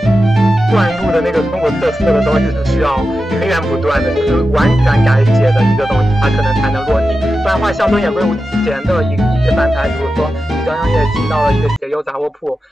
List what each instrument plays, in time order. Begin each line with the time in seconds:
0.03 upright bass A1, steel-string acoustic guitar E3 G3 C#4 E4 A4, violin E5
0.25 violin G5
0.36 steel-string acoustic guitar E3 G3 C#4 E4 A4, violin A5
0.57 violin F#5
0.69 steel-string acoustic guitar E3 G3 C#4 E4 A4, violin G5
0.89 violin F5
1.02 upright bass D2, steel-string acoustic guitar D3 F3 C4 D4 A4, violin E5
1.22 violin A4
1.34 steel-string acoustic guitar D3 F3 C4 D4 A4, violin C5
1.55 violin E5
1.66 steel-string acoustic guitar D3 F3 C4 D4 A4, violin F5
1.87 violin D5
1.99 upright bass C2, steel-string acoustic guitar C3 G3 A#3 E4 G4, violin E5
2.21 violin F5
2.31 steel-string acoustic guitar C3 G3 A#3 E4 G4
2.36 violin D5
2.54 violin C#5
2.65 steel-string acoustic guitar C3 G3 A#3 E4 G4, violin C5
2.87 violin A#4
2.97 upright bass F2, steel-string acoustic guitar F3 C4 E4 A4, violin A4
3.19 violin B4
3.31 steel-string acoustic guitar F3 C4 E4 A4, violin A4
3.43 violin G4
3.53 violin B4
3.62 steel-string acoustic guitar F3 C4 E4 A4, violin C5
3.82 violin C#5
3.95 upright bass E2, steel-string acoustic guitar E3 B3 D4 G#4 B4, violin D5
4.15 violin G#4
4.27 upright bass C2, steel-string acoustic guitar E3 B3 D4 G#4 B4
4.59 upright bass B1, steel-string acoustic guitar E3 B3 D4 G#4 B4, violin B5
4.81 violin G#5
4.92 upright bass A1, steel-string acoustic guitar E3 G3 C4 E4 A4, violin G5
5.14 violin B4
5.25 steel-string acoustic guitar E3 G3 C4 E4 A4, violin E5
5.47 violin G5
5.58 steel-string acoustic guitar E3 G3 C4 E4 A4, violin A5
5.80 violin G5
5.91 upright bass G#1, steel-string acoustic guitar D#3 F#3 C4 D#4 G#4, violin F#5
6.12 violin G5
6.23 steel-string acoustic guitar D#3 F#3 C4 D#4 G#4, violin G#5
6.43 violin A5
6.55 steel-string acoustic guitar D#3 F#3 C4 D#4 G#4, violin G#5
6.75 violin F#5
6.87 upright bass C#2, steel-string acoustic guitar C#3 E3 G#3 B3 C#4 E4 G#4, violin E5
7.09 violin D#5
7.22 steel-string acoustic guitar C#3 E3 G#3 B3 C#4 E4 G#4, violin E5
7.34 violin F#5
7.44 violin E5
7.55 steel-string acoustic guitar C#3 E3 G#3 B3 C#4 E4 G#4, violin D#5
7.76 violin E5
7.86 upright bass C#2, steel-string acoustic guitar C#3 G#3 B3 F4 G#4, violin F5
8.08 violin G#4
8.20 steel-string acoustic guitar C#3 G#3 B3 F4 G#4, violin B4
8.40 violin F5
8.52 steel-string acoustic guitar C#3 G#3 B3 F4 G#4
8.84 upright bass F#2, steel-string acoustic guitar C#3 E3 F#3 A3 C#4 E4 F#4 A4
9.17 upright bass B1, steel-string acoustic guitar C#3 E3 F#3 A3 C#4 E4 F#4 A4, violin F#5
9.38 violin D#5
9.50 upright bass C#2, steel-string acoustic guitar C#3 E3 F#3 A3 C#4 E4 F#4 A4, violin E5
9.72 violin D#5
9.83 upright bass D#2, steel-string acoustic guitar D#3 A#3 C#4 G4 A#4, violin F5
10.04 violin A#4
10.16 steel-string acoustic guitar D#3 A#3 C#4 G4 A#4, violin C#5
10.37 violin F5
10.49 steel-string acoustic guitar D#3 A#3 C#4 G4 A#4, violin G5
10.71 violin A#5
10.82 upright bass G#1, steel-string acoustic guitar D#3 F#3 B3 D#4 G#4, violin B5
10.94 violin A5
11.04 violin B5
11.14 upright bass G#1, steel-string acoustic guitar D#3 F#3 B3 D#4 G#4, violin C#6
11.36 violin A5
11.47 upright bass A1, steel-string acoustic guitar D#3 F#3 B3 D#4 G#4, violin G#5
11.69 violin B5